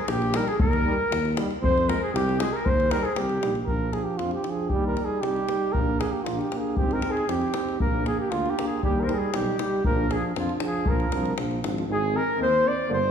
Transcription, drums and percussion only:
0.08 davul high
0.22 davul high
0.34 davul high
0.48 davul high
0.60 davul low
0.73 davul high
1.12 davul high
1.25 davul high
1.37 davul high
1.51 davul high
1.64 davul low
1.78 davul high
1.89 davul high
2.16 davul high
2.29 davul high
2.40 davul high
2.66 davul low
2.80 davul high
2.91 davul high
3.05 davul high
3.16 davul high
3.29 davul high
3.43 davul high
3.55 davul high
3.67 davul low
3.93 davul high
4.19 davul high
4.31 davul high
4.44 davul high
4.70 davul low
4.97 davul high
5.23 davul high
5.36 davul high
5.49 davul high
5.74 davul low
6.01 davul high
6.26 davul high
6.41 davul high
6.52 davul high
6.77 davul low
6.91 davul high
7.02 davul high
7.17 davul high
7.29 davul high
7.42 davul high
7.54 davul high
7.69 davul high
7.80 davul low
8.06 davul high
8.32 davul high
8.46 davul high
8.59 davul high
8.83 davul low
9.09 davul high
9.34 davul high
9.46 davul high
9.59 davul high
9.84 davul low
10.11 davul high
10.36 davul high
10.49 davul high
10.60 davul high
10.86 davul low
11.00 davul high
11.12 davul high
11.26 davul high
11.38 davul high
11.51 davul high
11.64 davul high
11.78 davul high

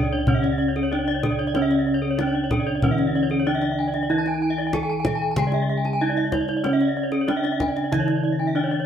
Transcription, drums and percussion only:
0.27 kendang low
0.44 kendang slap
0.76 kendang slap
1.07 kendang slap
1.23 kendang high, kendang low
1.39 kendang slap
1.55 kendang high
1.71 kendang slap
2.19 kendang high
2.51 kendang high, kendang low
2.82 kendang low
2.98 kendang slap
3.30 kendang slap
3.61 kendang slap
3.94 kendang slap
4.26 kendang slap
4.73 kendang high, kendang low
5.05 kendang high, kendang low
5.36 kendang low
5.52 kendang slap
5.85 kendang slap
6.17 kendang slap
6.32 kendang high, kendang low
6.48 kendang slap
6.64 kendang high
6.81 kendang slap
7.12 kendang slap
7.28 kendang high
7.45 kendang slap
7.60 kendang high, kendang low
7.77 kendang slap
7.92 kendang low
8.08 kendang slap

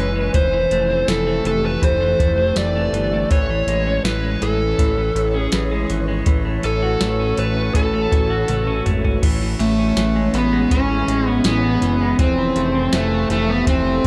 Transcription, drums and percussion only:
0.34 kick, closed hi-hat
0.71 closed hi-hat
1.08 snare, closed hi-hat
1.45 closed hi-hat
1.82 kick, closed hi-hat
2.20 kick, closed hi-hat
2.56 snare, closed hi-hat
2.94 closed hi-hat
3.31 kick, closed hi-hat
3.68 closed hi-hat
4.05 snare, closed hi-hat
4.42 closed hi-hat
4.78 kick, closed hi-hat
5.16 closed hi-hat
5.52 snare, closed hi-hat
5.90 closed hi-hat
6.26 kick, closed hi-hat
6.63 closed hi-hat
7.01 snare, closed hi-hat
7.37 closed hi-hat
7.74 kick, closed hi-hat
8.12 kick, closed hi-hat
8.48 closed hi-hat, high tom
8.67 mid tom
8.86 closed hi-hat, mid tom
9.05 floor tom
9.23 kick, closed hi-hat, crash
9.60 closed hi-hat
9.97 snare, closed hi-hat
10.34 closed hi-hat
10.71 kick, closed hi-hat
11.08 closed hi-hat
11.44 snare, closed hi-hat
11.82 closed hi-hat
12.19 kick, closed hi-hat
12.56 closed hi-hat
12.93 snare, closed hi-hat
13.30 closed hi-hat
13.67 kick, closed hi-hat

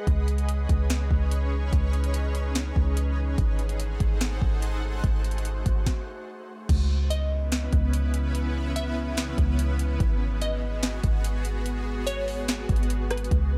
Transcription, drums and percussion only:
0.07 kick, closed hi-hat
0.28 closed hi-hat
0.38 closed hi-hat
0.49 closed hi-hat
0.69 kick, closed hi-hat
0.90 snare, closed hi-hat
1.11 kick
1.31 closed hi-hat
1.73 kick, closed hi-hat
1.93 closed hi-hat
2.04 closed hi-hat
2.14 closed hi-hat
2.35 closed hi-hat
2.55 snare, closed hi-hat
2.76 kick
2.97 closed hi-hat
3.38 kick, closed hi-hat
3.59 closed hi-hat
3.69 closed hi-hat
3.80 closed hi-hat
4.00 kick, closed hi-hat
4.21 snare, closed hi-hat
4.42 kick
4.62 closed hi-hat
5.04 kick, closed hi-hat
5.24 closed hi-hat
5.31 closed hi-hat
5.38 closed hi-hat
5.45 closed hi-hat
5.66 kick, closed hi-hat
5.86 kick, snare
6.69 kick, closed hi-hat, crash
7.11 closed hi-hat
7.52 snare, closed hi-hat
7.73 kick, closed hi-hat
7.93 closed hi-hat
8.14 closed hi-hat
8.35 closed hi-hat
8.76 closed hi-hat
9.17 snare, closed hi-hat
9.38 kick, closed hi-hat
9.59 closed hi-hat
9.79 closed hi-hat
10.00 kick, closed hi-hat
10.42 closed hi-hat
10.83 snare, closed hi-hat
11.04 kick, closed hi-hat
11.24 closed hi-hat
11.45 closed hi-hat
11.66 closed hi-hat
12.07 closed hi-hat
12.28 open hi-hat
12.48 snare, closed hi-hat
12.69 kick, closed hi-hat
12.76 closed hi-hat
12.83 closed hi-hat
12.90 closed hi-hat
13.11 cross-stick, closed hi-hat
13.17 closed hi-hat
13.24 closed hi-hat
13.31 kick, closed hi-hat

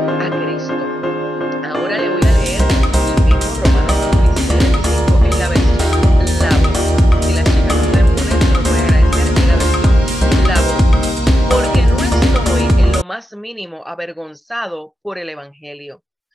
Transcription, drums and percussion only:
2.22 kick, closed hi-hat, crash, shaker
2.46 closed hi-hat, open hi-hat, shaker
2.59 closed hi-hat, shaker
2.70 kick, snare, closed hi-hat, shaker
2.83 closed hi-hat, high woodblock
2.94 closed hi-hat, open hi-hat, shaker
3.07 closed hi-hat, shaker
3.17 kick, closed hi-hat, shaker
3.31 closed hi-hat, high woodblock
3.41 closed hi-hat, open hi-hat, shaker
3.55 closed hi-hat, shaker
3.65 kick, snare, closed hi-hat, shaker
3.89 snare, closed hi-hat, open hi-hat, high woodblock, shaker
4.02 snare, closed hi-hat, shaker
4.13 kick, closed hi-hat, shaker
4.26 closed hi-hat
4.36 snare, closed hi-hat, open hi-hat, shaker
4.50 closed hi-hat, shaker
4.60 kick, snare, closed hi-hat, shaker
4.74 closed hi-hat, high woodblock
4.84 closed hi-hat, open hi-hat, shaker
4.98 closed hi-hat, shaker
5.08 kick, closed hi-hat, shaker
5.32 closed hi-hat, open hi-hat, high woodblock, shaker
5.45 closed hi-hat, shaker
5.56 kick, snare, closed hi-hat, shaker
5.79 open hi-hat, shaker
5.93 closed hi-hat, high woodblock, shaker
6.03 kick, closed hi-hat, shaker
6.27 closed hi-hat, open hi-hat, shaker
6.40 closed hi-hat, shaker
6.51 kick, snare, closed hi-hat
6.64 closed hi-hat, high woodblock
6.75 closed hi-hat, open hi-hat, shaker
6.88 closed hi-hat, shaker
6.98 kick, closed hi-hat, shaker
7.12 closed hi-hat, high woodblock
7.22 closed hi-hat, open hi-hat, shaker
7.36 closed hi-hat, shaker
7.46 kick, snare, closed hi-hat, shaker
7.70 snare, closed hi-hat, open hi-hat, high woodblock, shaker
7.83 snare, closed hi-hat, shaker
7.94 kick, closed hi-hat, shaker
8.07 closed hi-hat
8.17 snare, closed hi-hat, open hi-hat, shaker
8.31 closed hi-hat, shaker
8.41 kick, snare, closed hi-hat, shaker
8.55 closed hi-hat, high woodblock
8.65 closed hi-hat, open hi-hat, shaker
8.79 closed hi-hat, shaker
8.89 kick, closed hi-hat, shaker
9.13 closed hi-hat, open hi-hat, high woodblock, shaker
9.26 closed hi-hat, shaker
9.36 kick, snare, closed hi-hat, shaker
9.60 open hi-hat, shaker
9.74 closed hi-hat, high woodblock, shaker
9.84 kick, closed hi-hat, shaker
10.08 closed hi-hat, open hi-hat, shaker
10.21 closed hi-hat, shaker
10.32 kick, snare, closed hi-hat, shaker
10.45 closed hi-hat, high woodblock
10.55 closed hi-hat, open hi-hat, shaker
10.69 closed hi-hat, shaker
10.79 kick, closed hi-hat, shaker
10.93 closed hi-hat, high woodblock
11.03 closed hi-hat, open hi-hat, shaker
11.17 closed hi-hat, shaker
11.27 kick, snare, closed hi-hat, shaker
11.51 snare, closed hi-hat, open hi-hat, high woodblock, shaker
11.64 snare, closed hi-hat, shaker
11.75 kick, closed hi-hat, shaker
11.88 closed hi-hat
11.98 snare, closed hi-hat, open hi-hat, shaker
12.12 closed hi-hat, shaker
12.22 kick, snare, closed hi-hat, shaker
12.36 closed hi-hat, high woodblock
12.46 closed hi-hat, open hi-hat, shaker
12.60 closed hi-hat, shaker
12.70 kick, closed hi-hat, shaker
12.94 closed hi-hat, open hi-hat, high woodblock, shaker

